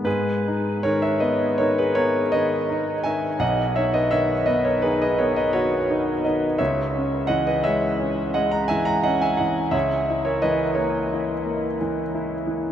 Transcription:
<<
  \new Staff \with { instrumentName = "Grand piano" } { \time 9/8 \key gis \minor \tempo 4. = 57 <gis' b'>4 <ais' cis''>16 <cis'' e''>16 <b' dis''>8 <ais' cis''>16 <gis' b'>16 <ais' cis''>8 <b' dis''>4 <e'' gis''>8 | <dis'' fis''>8 <cis'' e''>16 <b' dis''>16 <cis'' e''>8 <b' dis''>16 <ais' cis''>16 <gis' b'>16 <b' dis''>16 <ais' cis''>16 <b' dis''>16 <fis' cis''>4 <b' dis''>8 | <cis'' e''>4 <dis'' fis''>16 <b' dis''>16 <cis'' e''>4 <dis'' fis''>16 <fis'' ais''>16 <e'' gis''>16 <fis'' ais''>16 <dis'' fis''>16 <e'' gis''>16 <dis'' fis''>8 | <cis'' e''>8. <ais' cis''>16 <b' dis''>8 <ais' cis''>4. r4. | }
  \new Staff \with { instrumentName = "Grand piano" } { \time 9/8 \key gis \minor gis,8 dis'8 dis8 b8 dis'8 b8 dis8 dis'8 dis8 | b,,8 dis'8 dis8 b8 dis'8 b8 dis8 dis'8 dis8 | cis,8 cis'8 e8 gis8 cis'8 gis8 e8 cis'8 e8 | cis,8 e'8 e8 ais8 e'8 ais8 e8 e'8 e8 | }
>>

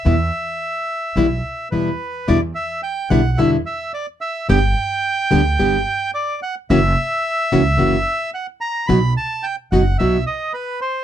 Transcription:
<<
  \new Staff \with { instrumentName = "Bandoneon" } { \time 4/4 \key e \minor \tempo 4 = 109 e''2. b'4 | d''8 e''8 g''8 fis''8 e''8 e''8 d''8 e''8 | g''2. d''8 fis''8 | e''2. fis''8 ais''8 |
b''8 a''8 g''8 fis''8 e''8 dis''8 b'8 c''8 | }
  \new Staff \with { instrumentName = "Nylon-string guitar" } { \clef bass \time 4/4 \key e \minor <b, e g b e'>8 r4. <b, e g b e'>8 r8 <b, e g b e'>8 r8 | <b, d g b e'>8 r4 <b, d g b e'>8 <b, d g b e'>8 r4. | <d g b g'>8 r4 <d g b g'>8 <d g b g'>8 r4. | <cis e ais cis' fis'>8 r4 <cis e ais cis' fis'>8 <cis e ais cis' fis'>8 r4. |
<b, fis b dis' fis'>8 r4 <b, fis b dis' fis'>8 <b, fis b dis' fis'>8 r4. | }
  \new Staff \with { instrumentName = "Upright bass" } { \clef bass \time 4/4 \key e \minor e,8 r4. b,,8 r8 e,8 r8 | e,8 r4 b,,8 r2 | g,,8 r4 d,8 g,,8 r4. | fis,,8 r4 cis,8 fis,,8 r4. |
b,,8 r4 fis,,8 b,,8 r4. | }
>>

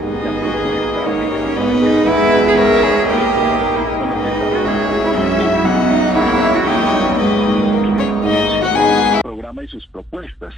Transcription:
<<
  \new Staff \with { instrumentName = "Violin" } { \time 2/4 \key gis \minor \tempo 4 = 118 dis''2 | cis''4 dis''4 | e''4 e''4 | dis''4. r8 |
dis''4 e''4 | e''4 fis''4 | e''4 dis''4 | dis''4 ais'8 cis''8 |
dis''8. fis''16 gis''8. e''16 | }
  \new Staff \with { instrumentName = "Violin" } { \time 2/4 \key gis \minor gis'2 | ais'4 b'4 | b'4 cis''4 | ais'4. r8 |
b'4 cis''4 | e''4 dis''4 | cis''4 cis''4 | b'4 ais8 cis'8 |
dis'8. fis'16 gis'8. e'16 | }
  \new Staff \with { instrumentName = "Cello" } { \time 2/4 \key gis \minor dis'8. fis'16 gis'8. e'16 | dis'8. cis'16 b8 dis'8 | e'8. gis'16 ais'8 gis'8 | g'4~ g'16 e'16 dis'16 cis'16 |
dis'8. fis'16 gis'8. e'16 | cis'8. e'16 b8 dis'8 | e'8. fis'16 g'8 g8 | gis4. r8 |
r4 b'4 | }
  \new Staff \with { instrumentName = "Grand piano" } { \time 2/4 \key gis \minor gis,8 dis8 <gis' b'>8 dis'8 | gis,8 <g' cis''>8 gis,8 <gis' b'>8 | e,8 <gis' b'>8 cis,8 <gis' cis''>8 | dis,8 ais,8 <dis' ais'>8 dis'8 |
gis,8 <dis' gis'>8 cis,8 <e' gis'>8 | fis,8 <e' fis'>8 b,,8 <dis' fis'>8 | cis,8 <cis' e'>8 dis,8 <cis' dis'>8 | gis,8 dis8 <b dis'>8 gis8 |
gis,8 dis8 <b dis'>8 gis8 | }
  \new Staff \with { instrumentName = "Viola" } { \time 2/4 \key gis \minor b4 ais4~ | ais4 gis4 | gis4 gis4 | ais4. r8 |
gis4 gis4~ | gis4 fis4 | ais4 ais4 | gis4. r8 |
dis'8. fis'16 gis'8. e'16 | }
>>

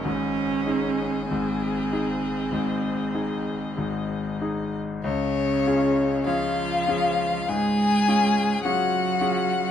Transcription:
<<
  \new Staff \with { instrumentName = "Violin" } { \time 4/4 \key des \major \tempo 4 = 49 aes'2.~ aes'8 r8 | des''4 f''4 aes''4 ges''4 | }
  \new Staff \with { instrumentName = "Violin" } { \time 4/4 \key des \major ees''4 ees''2. | des'4 f'4 aes'4 ges'4 | }
  \new Staff \with { instrumentName = "Grand piano" } { \time 4/4 \key des \major <aes,, aes,>8 <ees' aes'>8 <aes,, aes,>8 <ees' aes'>8 <aes,, aes,>8 <ees' aes'>8 <aes,, aes,>8 <ees' aes'>8 | des,8 <des' f' aes'>8 <des' f' aes'>8 <des' f' aes'>8 aes,8 <des' f' aes'>8 <des' f' aes'>8 <des' f' aes'>8 | }
  \new Staff \with { instrumentName = "Cello" } { \clef bass \time 4/4 \key des \major des'4 c'2~ c'8 r8 | des4 f4 aes4 ges4 | }
>>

